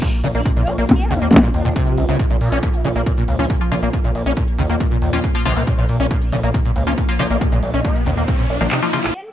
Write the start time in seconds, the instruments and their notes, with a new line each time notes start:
Already playing: synth drone A#2
0.02 acid bass A#2, kick, closed hi-hat
0.13 closed hi-hat
0.24 analog synth bass A#1, acid bass C#3, open hi-hat
0.35 analog synth bass A#1, acid bass A#3, closed hi-hat
0.45 acid bass A#2, kick, closed hi-hat
0.56 analog synth bass A#1, acid bass A#2, closed hi-hat
0.67 analog synth bass A#1, open hi-hat
0.78 analog synth bass A#1, acid bass A#3, closed hi-hat
0.89 acid bass A#2, kick, closed hi-hat
1.00 closed hi-hat
1.11 analog synth bass D#2, acid bass C#3, open hi-hat
1.22 analog synth bass D#2, acid bass A#3, closed hi-hat
1.32 acid bass A#2, kick, closed hi-hat
1.43 acid bass A#2, closed hi-hat
1.54 analog synth bass D#2, open hi-hat
1.65 analog synth bass D#2, acid bass A#2, closed hi-hat
1.76 acid bass C3, kick, closed hi-hat
1.87 closed hi-hat
1.98 analog synth bass C2, acid bass C#3, open hi-hat
2.09 analog synth bass C2, acid bass C#3, closed hi-hat
2.19 acid bass A#2, kick, closed hi-hat
2.30 analog synth bass A#1, acid bass A#2, closed hi-hat
2.41 analog synth bass A#2, open hi-hat
2.52 analog synth bass A#1, acid bass C#4, closed hi-hat
2.63 acid bass A#2, kick, closed hi-hat
2.74 closed hi-hat
2.85 analog synth bass A#1, acid bass C#3, open hi-hat
2.96 analog synth bass A#1, acid bass A#3, closed hi-hat
3.06 acid bass A#2, kick, closed hi-hat
3.17 acid bass A#2, closed hi-hat
3.28 analog synth bass C#2, open hi-hat
3.39 analog synth bass C#2, synth stab F3 A#3 F4, acid bass C#4, closed hi-hat
3.50 acid bass A#2, kick, closed hi-hat
3.61 synth stab F3 A#3 F4, closed hi-hat
3.72 analog synth bass A#1, acid bass C#3, synth stab F3 A#3 F4, open hi-hat
3.83 analog synth bass A#1, acid bass A#3, closed hi-hat
3.93 acid bass A#2, kick, closed hi-hat
4.04 analog synth bass A#1, acid bass A#2, closed hi-hat
4.15 analog synth bass A#1, open hi-hat
4.26 analog synth bass A#1, acid bass C#4, closed hi-hat
4.37 acid bass A#2, kick, closed hi-hat
4.48 closed hi-hat
4.59 analog synth bass D#2, acid bass C#3, open hi-hat
4.70 analog synth bass D#2, acid bass A#3, closed hi-hat
4.80 acid bass A#2, kick, closed hi-hat
4.91 acid bass A#2, closed hi-hat
5.02 analog synth bass D#2, open hi-hat
5.13 analog synth bass D#2, synth stab F3 A#3 F4, acid bass C#4, closed hi-hat
5.24 acid bass A#2, kick, closed hi-hat
5.35 synth stab F3 A#3 F4, closed hi-hat
5.45 analog synth bass C2, acid bass C#3, synth stab F3 A#3 F4, open hi-hat
5.56 analog synth bass C2, acid bass A#3, closed hi-hat
5.67 acid bass A#2, kick, closed hi-hat, riser
5.78 analog synth bass A#1, acid bass A#2, closed hi-hat
5.89 analog synth bass A#2, open hi-hat
6.00 analog synth bass A#1, acid bass C#4, closed hi-hat
6.11 acid bass A#2, kick, closed hi-hat
6.22 closed hi-hat
6.32 analog synth bass A#1, acid bass C#3, open hi-hat
6.43 analog synth bass A#1, acid bass A#3, closed hi-hat
6.54 acid bass A#2, kick, closed hi-hat
6.65 acid bass A#2, closed hi-hat
6.76 analog synth bass C#2, open hi-hat
6.87 analog synth bass C#2, synth stab F3 A#3 F4, acid bass C#4, closed hi-hat
6.98 acid bass A#2, kick, closed hi-hat
7.09 synth stab F3 A#3 F4, closed hi-hat
7.19 analog synth bass A#1, acid bass C#3, synth stab F3 A#3 F4, open hi-hat
7.30 analog synth bass A#1, acid bass A#3, closed hi-hat
7.41 acid bass A#2, kick, closed hi-hat
7.52 analog synth bass A#1, acid bass A#2, closed hi-hat
7.63 analog synth bass A#1, open hi-hat
7.74 analog synth bass A#1, acid bass C#4, closed hi-hat
7.85 acid bass A#2, kick, closed hi-hat
7.96 closed hi-hat
8.06 analog synth bass D#2, acid bass C#3, open hi-hat
8.17 analog synth bass D#2, acid bass A#3, closed hi-hat
8.28 acid bass A#2, kick, closed hi-hat
8.39 acid bass A#2, closed hi-hat
8.50 analog synth bass A#1, open hi-hat
8.61 analog synth bass A#1, acid bass D#3, synth stab F3 A#3 F4, open hi-hat
8.71 acid bass C3, clap, closed hi-hat
8.82 synth stab F3 A#3 F4, closed hi-hat
8.93 acid bass C#3, synth stab F3 A#3 F4, open hi-hat
9.04 acid bass A#1, clap, closed hi-hat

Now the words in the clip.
Y yo quiero enseñarte algo muy simple. Vamos a decir que yo estoy en